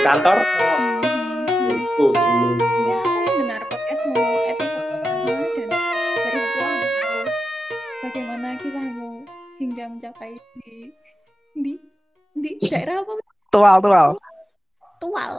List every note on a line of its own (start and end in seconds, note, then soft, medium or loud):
0.00 0.13 C#5 medium
0.14 1.01 F#4 medium
0.14 0.58 D#5 medium
0.59 1.03 A#4 medium
1.03 1.47 D#4 medium
1.48 1.70 F#4 medium
1.70 2.13 A#4 medium
2.15 2.58 F4 medium
2.59 3.03 A#4 medium
3.05 3.26 F4 medium
3.27 3.70 C#5 medium
3.71 4.14 D#5 medium
4.15 4.58 A#4 medium
4.60 5.03 D#4 medium
5.05 5.26 F#4 medium
5.27 5.70 A#4 medium
5.71 6.14 F4 medium
5.71 5.94 F5 loud
5.93 6.37 D#5 loud
6.16 6.59 A#4 medium
6.35 7.04 C#5 loud
6.60 6.81 F4 medium
6.82 7.25 C#5 medium
7.02 7.24 F5 loud
7.25 7.94 D#5 loud
7.25 7.70 D#5 medium
7.70 8.14 A#4 medium
7.92 8.39 C5 medium
8.15 8.58 D#4 medium
8.38 9.04 A#4 medium
8.59 8.81 F#4 medium
8.82 9.25 A#4 medium
9.27 9.70 F4 medium
9.71 10.14 A#4 medium
10.15 10.37 F4 medium
10.38 10.81 C#5 medium
10.82 11.25 D#5 medium
11.27 11.70 A#4 medium
11.70 12.14 D#4 medium
12.15 12.37 F#4 medium
12.37 12.80 A#4 medium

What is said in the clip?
kantor oh, mm-hmm. ya itu ya aku mendengar podcastmu episode pertama dan dari situlah aku tahu bagaimana kisahmu hingga mencapai di di di daerah apa tual tual tual